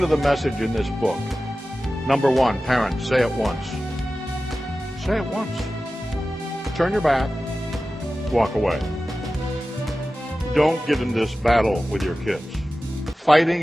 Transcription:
Already playing: C2 D3 A3 C4 F#4 F#5
0.24 kick, snare, clap, closed hi-hat
0.40 E2
0.52 G1, open hi-hat
0.65 G#1
0.77 A1 E3 A3 C4 F#4 G4 G5, kick, closed hi-hat
0.87 G4
1.05 open hi-hat
1.18 A2
1.31 A2, kick, snare, clap
1.58 open hi-hat
1.73 A1
1.83 E1 E3 B3 D4 G4 A4 A5, kick, closed hi-hat
2.11 open hi-hat
2.37 B1, kick, snare, clap
2.65 G#1, open hi-hat
2.90 A1 E3 A3 C4 G4 G5, kick, closed hi-hat
3.18 A1, open hi-hat
3.46 G1, kick, snare, clap
3.71 D2 D3 A3 C4 F#4 F#5, open hi-hat
3.89 snare
3.99 kick, closed hi-hat
4.27 C2, open hi-hat
4.52 kick, snare, clap, closed hi-hat
4.68 E2
4.79 G1, open hi-hat
4.96 G#1
5.04 A1 E3 A3 C4 E4 F#4 E5, kick, closed hi-hat
5.13 G4
5.32 open hi-hat
5.48 A2
5.58 A2, kick, snare, clap, closed hi-hat
5.85 open hi-hat
6.02 A1
6.12 E1 E3 B3 D4 G4 G5, kick, closed hi-hat
6.40 open hi-hat
6.66 B1, kick, snare, clap
6.93 G#1, open hi-hat
7.19 A1 E3 A3 C4 E4 G4 E5, kick, closed hi-hat
7.47 A1, open hi-hat
7.74 G1, kick, snare, clap
8.00 D2 D3 A3 C4 D4 F#4 D5, open hi-hat
8.27 kick, snare
8.44 snare
8.55 C2
8.70 snare
8.80 E2 E3 G#3 D4 F#4 F#5, kick, snare
8.97 E2
9.08 A#1, snare
9.23 B1, snare
9.34 C2 C3 G3 B3 E4 B4, kick, crash
9.50 closed hi-hat
9.61 open hi-hat
9.77 C3 D4 D5, closed hi-hat
9.88 C3, kick, snare, clap
10.03 closed hi-hat
10.14 C4 C5, open hi-hat
10.28 E2, closed hi-hat
10.40 C2 B3 B4, kick, closed hi-hat
10.57 closed hi-hat
10.68 open hi-hat
10.83 closed hi-hat
10.94 G2, kick, snare, clap
11.09 closed hi-hat
11.22 B1, open hi-hat
11.36 closed hi-hat
11.47 C2 C3 G3 B3 E4, kick, closed hi-hat
11.64 closed hi-hat
11.75 C2, open hi-hat
11.91 closed hi-hat
12.01 B1, kick, snare, clap
12.16 closed hi-hat
12.28 open hi-hat
12.43 closed hi-hat
12.54 D2, kick, closed hi-hat
12.71 closed hi-hat
12.81 C2 C3 G3 B3 D4, open hi-hat
12.88 E4
12.97 closed hi-hat
13.07 kick, snare, clap

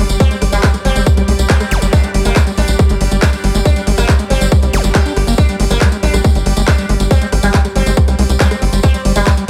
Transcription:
Already playing: G3 G4 D5 D6
0.09 G1 G3, closed hi-hat, tambourine
0.20 G3 C4, kick, closed hi-hat, tambourine
0.31 G#3, closed hi-hat, tambourine
0.42 G#1 G3, cross-stick, open hi-hat
0.52 G#1 G3, closed hi-hat, tambourine
0.63 G#3, kick, clap, closed hi-hat, tambourine
0.74 G3, cross-stick, closed hi-hat, tambourine
0.85 G1 G3 C4, open hi-hat
0.96 G1 G#3, closed hi-hat, tambourine
1.06 G3, kick, closed hi-hat, tambourine
1.17 C2 G3, cross-stick, closed hi-hat, tambourine
1.28 C2 G#3, open hi-hat
1.39 C2 G3, closed hi-hat, tambourine
1.49 G3 C4, kick, clap, closed hi-hat, tambourine
1.60 G#3, cross-stick, closed hi-hat, tambourine
1.71 G1 G3, open hi-hat, zap
1.82 G1 G3, closed hi-hat, tambourine
1.93 G#3 D4, kick, cross-stick, closed hi-hat, tambourine
2.04 G3, closed hi-hat, tambourine
2.14 G1 G3, open hi-hat
2.25 G1 G#3 A#3, closed hi-hat, tambourine
2.36 G3, kick, cross-stick, clap, closed hi-hat, tambourine
2.47 G3, closed hi-hat, tambourine
2.58 A#1 G#3 D4, open hi-hat
2.68 A#1 G3, closed hi-hat, tambourine
2.79 G3, kick, cross-stick, closed hi-hat, tambourine
2.89 G1 G#3, closed hi-hat, tambourine
3.01 G1 G3, open hi-hat
3.11 G1 G3, cross-stick, closed hi-hat, tambourine
3.22 G#3 D4, kick, clap, closed hi-hat, tambourine
3.33 G3, closed hi-hat, tambourine
3.44 G1 G3, open hi-hat
3.55 G1 G#3, cross-stick, closed hi-hat, tambourine
3.65 G3 D4, kick, closed hi-hat, tambourine
3.76 G3, closed hi-hat, tambourine
3.87 G#1 G#3, open hi-hat
3.98 G#1 G3 A#3, cross-stick, closed hi-hat, tambourine
4.09 G3, kick, clap, closed hi-hat, tambourine
4.19 G#3, closed hi-hat, tambourine
4.30 G1 G3 C4, cross-stick, open hi-hat
4.41 G1 G3, closed hi-hat, tambourine
4.52 G#3, kick, closed hi-hat, tambourine
4.63 C2 G3, closed hi-hat, tambourine
4.73 G1 G3, cross-stick, open hi-hat, zap
4.84 G1 G3, closed hi-hat, tambourine
4.95 G3 G4, kick, clap, closed hi-hat, tambourine
5.06 D4, closed hi-hat, tambourine
5.17 G1, cross-stick, open hi-hat
5.27 G1 A#3, closed hi-hat, tambourine
5.38 G3 D4, kick, closed hi-hat, tambourine
5.49 G3, closed hi-hat, tambourine
5.60 G1 G#3, open hi-hat
5.70 G1 G3 A#3, cross-stick, closed hi-hat, tambourine
5.81 G3, kick, clap, closed hi-hat, tambourine
5.92 G#3, closed hi-hat, tambourine
6.03 A#1 G3 D4, open hi-hat
6.14 A#1 G3, cross-stick, closed hi-hat, tambourine
6.24 G#3, kick, closed hi-hat, tambourine
6.35 G1 G3, closed hi-hat, tambourine
6.46 G1 G3, cross-stick, open hi-hat
6.57 G1 G#3, closed hi-hat, tambourine
6.68 G3 D4, kick, clap, closed hi-hat, tambourine
6.78 G3, closed hi-hat, tambourine
6.89 G1 G#3, cross-stick, open hi-hat
7.00 G1 G3, closed hi-hat, tambourine
7.11 G3 C4, kick, closed hi-hat, tambourine
7.21 G#3, closed hi-hat, tambourine
7.32 G#1 G3, cross-stick, open hi-hat
7.43 G#1 G3, closed hi-hat, tambourine
7.54 G#3, kick, clap, closed hi-hat, tambourine
7.65 G3, cross-stick, closed hi-hat, tambourine
7.76 G1 G3 C4, open hi-hat
7.86 G1 G#3, closed hi-hat, tambourine
7.97 G3, kick, closed hi-hat, tambourine
8.08 C2 G3, cross-stick, closed hi-hat, tambourine
8.19 C2 G#3, open hi-hat
8.29 C2 G3, closed hi-hat, tambourine
8.40 G3 C4, kick, clap, closed hi-hat, tambourine
8.51 G#3, cross-stick, closed hi-hat, tambourine
8.62 G1 G3, open hi-hat
8.73 G1 G3, closed hi-hat, tambourine
8.83 G#3 C4, kick, cross-stick, closed hi-hat, tambourine
8.94 G3, closed hi-hat, tambourine
9.05 G1 G3, open hi-hat
9.16 G1 G3 G#3, closed hi-hat, tambourine
9.27 G3, kick, cross-stick, clap, closed hi-hat, tambourine
9.37 G3, closed hi-hat, tambourine

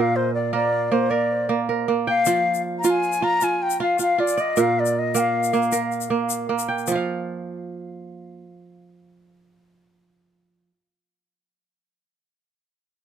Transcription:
Already playing: A#2 F4 A#4 D5
0.01 F5
0.16 C5
0.34 D5
0.53 A#3 A#4 D5
0.92 A#3 C5
1.10 A#4 D5
1.49 A#3
1.69 A#4
1.88 A#3
2.07 F5 G5
2.25 F3 F4, shaker
2.54 shaker
2.79 A#5
2.84 F4 A#5, shaker
2.90 G#5
3.03 shaker
3.12 shaker
3.22 F4 A#5
3.41 F4 G#5, shaker
3.62 G5
3.70 shaker
3.80 F4 F5
3.99 F4 F5, shaker
4.18 F4 D5
4.28 shaker
4.37 D5 D#5, shaker
4.57 A#2 A#4 F5, shaker
4.80 D5
4.86 shaker
4.99 D#5
5.14 A#3 A#4 G5, shaker
5.20 F5
5.43 shaker
5.53 A#3, shaker
5.62 shaker
5.72 A#4, shaker
5.92 shaker
6.01 shaker
6.10 A#3
6.30 shaker
6.49 A#3
6.59 shaker
6.68 G5
6.78 shaker
6.87 F3, shaker
6.91 F4
6.95 F5

